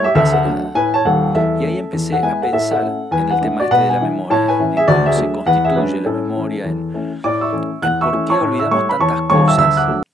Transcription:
0.04 G4 E5
0.15 D2 A4 E5
0.32 A4 F#5
0.45 F#3 A3 D4
0.75 A2 B4 G#5
0.94 C#5 A5
1.05 D#1 D#2 A4 F#5
1.35 E2 A4 E5
1.63 A3 C#4
1.93 E2
2.12 A4 F#5
2.22 G#3 B3 E4 B4 G#5
2.42 A4 F#5
2.52 A2 A4 E5
2.71 A4 F#5
2.82 A3 C#4 E4
3.11 E2 B4 G#5
3.30 B4 F#5
3.41 G#3 D4 E4
3.60 F#4 D5
3.71 B2 B4 F#5
3.90 B4 G#5
4.00 E3 D4 E4
4.30 A2 C#5 A5
4.48 B4 G#5
4.59 E3 C#4 E4
4.77 G#4 E5
4.88 D2 F#4 D5
5.06 G#4 E5
5.17 F#3 A3 D4
5.46 E2 B4 F#5
5.65 G#4 E5
5.75 F#3 G#3 C#4 D4 B4
6.06 A2 C#4 A4
6.36 E3 A3 C#4
6.64 E2
6.94 E3 A3 C#4
7.24 A2 D5 D6
7.41 E5 C#6 E6
7.52 E3 A3 C#4
7.82 E2 F#5 F#6
8.01 E5 C#6 E6
8.13 E3 A3 C#4
8.30 C#5 A5 C#6
8.41 A2
8.59 E5 E6
8.71 G3 A3 E4 C#5 C#6
8.89 B4 B5
8.99 E2 C#5 A5 C#6
9.30 D#1 D#2 C#5 C#6
9.48 E5 E6
9.58 D2 E5 E6
9.77 F#5 D6 F#6
9.88 F#3 A3 D4

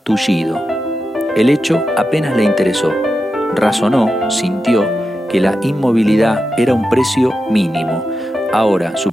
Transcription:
0.10 C4 G5
0.27 G4
0.41 E4
0.55 G4 F5
0.69 C4 E5
0.85 E4
1.00 G4
1.15 E4 D5
1.29 C4 C5
1.44 G4
1.59 E4
1.74 G4 E5
1.88 B3 D5
2.04 G4
2.18 D4
2.31 G4 C5
2.45 B3 D5
2.61 D4
2.75 G4 B4
2.90 D4 C5
3.04 B3 D5
3.20 G4
3.33 D4 A4
3.49 G4 B4
3.62 A3 G5
3.78 F4
3.92 C4 F5
4.07 A4 E5
4.21 A3 F5
4.37 F4
4.51 C4
4.66 A4 E5
4.81 F3 D5
4.97 F4
5.14 C4
5.28 A4 C5
5.43 G3 D4 G4 B4
6.06 D3 C5
6.21 D5
6.36 E5
6.52 F5
6.68 G2 G5
6.83 A5
6.99 B5
7.15 A5
7.30 C4 G5
7.46 E4
7.60 C4
7.75 G4 F5
7.88 C4 E5
8.05 E4
8.20 C4
8.34 G4 D5
8.49 C4 C5
8.65 E4
8.80 C4
8.94 G4 E5

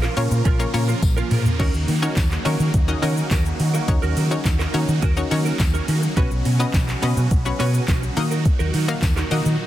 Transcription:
Already playing: C#3 F3 A#3 F4 A#4
0.02 C#4 F4 A#4, clap, shaker
0.17 A#2 A#3 C#4 F4 A#4 C#5, muted clean electric guitar stroke, open hi-hat, shaker
0.31 A#2, muted clean electric guitar stroke, shaker
0.45 A#1 C#4 F4 A#4, kick, closed hi-hat, shaker
0.59 A#3 C#4 F4 A#4 C#5, muted clean electric guitar stroke, shaker
0.74 A#2 A#3 C#4 F4 A#4 C#5, muted clean electric guitar stroke, open hi-hat, shaker
0.88 C#4 F4 A#4, shaker
1.02 A#1, muted clean electric guitar stroke, kick, closed hi-hat, high tom, tambourine, shaker
1.17 C#4 F4 A#4, shaker
1.31 A#2 C#4 F4 A#4, mid tom, open hi-hat, shaker
1.45 floor tom, shaker
1.59 D#2 F#3 C#4 D#4 F#4 A#4 C#5, kick, crash
1.74 D#2, muted clean electric guitar stroke, shaker
1.88 D#3, muted clean electric guitar stroke, open hi-hat, shaker
2.02 C#4 D#4 F#4 A#4 C#5, shaker
2.17 D#2, muted clean electric guitar stroke, kick, snare, clap, closed hi-hat, tambourine, shaker
2.31 muted clean electric guitar stroke, clap, shaker
2.45 D#3 C#4 D#4 F#4 A#4 C#5, open hi-hat, shaker
2.59 D#3 C#4 F#4 A#4, shaker
2.74 D#2, muted clean electric guitar stroke, kick, closed hi-hat, shaker
2.88 C#4 D#4 F#4 A#4 D#5, muted clean electric guitar stroke, shaker
3.02 D#3 C#4 D#4 F#4 A#4 C#5, open hi-hat, shaker
3.16 C#4 F#4 A#4, shaker
3.31 D#2 C#4 F#4 A#4, kick, snare, clap, closed hi-hat, tambourine, shaker
3.45 muted clean electric guitar stroke, shaker
3.59 D#3, muted clean electric guitar stroke, open hi-hat, shaker
3.74 C#4 F#4 A#4, shaker
3.88 D#2 C#4 D#4 F#4 A#4 C#5, muted clean electric guitar stroke, kick, closed hi-hat, shaker
4.02 D#2 C#4 F#4 A#4, shaker
4.16 D#3 C#4 F#4 A#4, open hi-hat, shaker
4.31 C#4 D#4 F#4 A#4 C#5, shaker
4.45 D#2, muted clean electric guitar stroke, kick, snare, clap, closed hi-hat, tambourine, shaker
4.59 C#4 F#4 A#4, clap, shaker
4.74 D#3 C#4 D#4 F#4 A#4 C#5, muted clean electric guitar stroke, open hi-hat, shaker
4.88 D#3, muted clean electric guitar stroke, shaker
5.02 D#2 C#4 F#4 A#4, kick, closed hi-hat, shaker
5.17 C#4 D#4 F#4 A#4 C#5, muted clean electric guitar stroke, shaker
5.31 D#3 C#4 D#4 F#4 A#4 C#5, muted clean electric guitar stroke, open hi-hat, shaker
5.45 C#4 F#4 A#4, shaker
5.59 D#2, muted clean electric guitar stroke, kick, snare, clap, closed hi-hat, tambourine, shaker
5.74 C#4 F#4 A#4, shaker
5.88 D#3 C#4 F#4 A#4, open hi-hat, shaker
6.02 muted clean electric guitar stroke, shaker
6.16 B1 B3 C#4 F#4 B4 C#5, kick, closed hi-hat, shaker
6.31 B1, muted clean electric guitar stroke, shaker
6.45 B2, muted clean electric guitar stroke, open hi-hat, shaker
6.59 B3 C#4 F#4 B4 D#5, shaker
6.74 B1, muted clean electric guitar stroke, kick, snare, clap, closed hi-hat, tambourine, shaker
6.88 muted clean electric guitar stroke, clap, shaker
7.02 B2 B3 C#4 F#4 B4 D#5, open hi-hat, shaker
7.16 B2 C#4 F#4 B4, shaker
7.31 B1, muted clean electric guitar stroke, kick, closed hi-hat, shaker
7.45 B3 C#4 F#4 B4 C#5, muted clean electric guitar stroke, shaker
7.59 B2 B3 C#4 F#4 B4 C#5, open hi-hat, shaker
7.74 C#4 F#4 B4, shaker
7.88 B1 C#4 F#4 B4, kick, snare, clap, closed hi-hat, tambourine, shaker
8.02 muted clean electric guitar stroke, shaker
8.17 A#2 D#3 A#3 D#4 F#4 A#4 D#5, muted clean electric guitar stroke, open hi-hat, shaker
8.31 D#4 F#4 A#4, shaker
8.45 muted clean electric guitar stroke, kick, closed hi-hat, shaker
8.59 D#2 D#4 F#4 A#4, shaker
8.74 D#3 D#4 F#4 A#4, open hi-hat, shaker
8.88 A#3 D#4 F#4 A#4 F5, muted clean electric guitar stroke, shaker
9.02 D#2, muted clean electric guitar stroke, kick, snare, clap, closed hi-hat, tambourine, shaker
9.16 D#4 F#4 A#4, clap, shaker
9.31 D#3 A#3 D#4 F#4 A#4 D#5, open hi-hat, shaker
9.45 D#3, muted clean electric guitar stroke, shaker

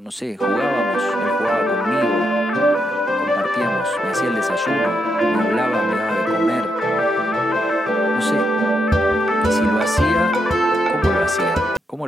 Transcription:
0.39 G3 B3 D4 G4
0.57 D4 F4 G4 A4
0.62 B3
0.76 G3 B3 D4 G4
0.93 G3 B3 D4 G4
1.09 G3 B4 D5
1.14 B3 D4 G4 B4
1.26 G4 B4 D5
1.31 B3 D4
1.45 F3 A3 D4 F4 A4 D5
1.66 A3 D4 F4 G4
1.81 F3 A3 A4 B4
1.85 D4 F4
2.00 F3 A3 D4 F4
2.20 F3 A3 D4 F4
2.36 A3 D4 F4
2.50 G4 A4
2.54 G2 D3 G3 C4 D4 G4
2.72 G3 C4 D4 G4 B4
2.89 G3 C4 D4 G4
3.07 G2 D3 G3 C4 D4 G4 C5
3.27 G3 C4 D4 G4 D5
3.41 D4 G4 D5 E5
3.45 G3 C4
3.60 C3 E3 G3 C4 G4 C5
3.79 G3 C4 G4 B4
3.93 E3 A4 D5
3.98 G3 C4 G4
4.13 C3 E3 G3 C4 G4
4.32 E3 G3 C4 G4
4.50 G3 C4 G4 C5
4.66 D2 A2 F3 A3 D4 E4 F4
4.85 F3 A3 D4 E4
5.03 F3 A3 D4 E4
5.19 D2 A2 F3 A3 D4 E4 F4
5.35 F3 A4 B4
5.39 A3 D4 E4 A4
5.53 D4 E4 A4 B4
5.58 F3 A3
5.72 A2 E3 A3 C4 E4 C5
5.86 B4
5.92 C4 E4 A4
5.96 A3
6.08 E3 A3 C4 E4 C5
6.25 A2 E3 A3 C4 E4 E5
6.46 E3 A3 C4 E4
6.63 A3 C4 E4
6.75 B4
6.79 C3 E3 G3 A3 E4 A4
6.99 G3 A3 E4 G4
7.16 E3 G3 A3 E4
7.33 C3 E3 G3 A3 E4 A4
7.52 E3 G3 A3 E4 C5
7.69 G3 A3 E4 A4
7.86 G3 A3 B3 D4 G4
8.05 A3 B3 D4
8.23 G3 A3 B3 D4
8.38 G3 A3 B3 D4
8.58 G3 A3 B3 D4
8.74 A3 B3 D4
8.88 G3 G4 A4, bodhran
8.92 A3 B3 D4 G4
9.11 A3 B3 D4, bodhran
9.28 G3 A3 B3 D4 A4, bodhran
9.44 G3 A3 B3 D4 B4, bodhran
9.63 G3 A3 B3 D4, bodhran
9.81 A3 B3 D4 D5, bodhran
9.91 D5
9.97 F3 A3 C4 F4 C5, bodhran
10.17 A3 C4 F4, bodhran
10.33 F3 A3 C4 B4, bodhran
10.37 F4
10.46 A4 D5
10.50 F3 A3 C4 F4 A4, bodhran
10.70 F3 A3 C4 F4
10.75 A4
10.86 A3 C4 F4, bodhran
11.02 E3 G3 C4 G4, bodhran
11.23 G3 C4 G4, bodhran
11.39 E3 G3 C4 G4 A4, bodhran
11.54 E3 G3 C4 G4 B4, bodhran

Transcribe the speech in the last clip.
no sé, jugábamos, él jugaba conmigo, eh, compartíamos, me hacía el desayuno, me hablaba, me daba de comer, no sé. Y si lo hacía, ¿cómo lo hacía? ¿Cómo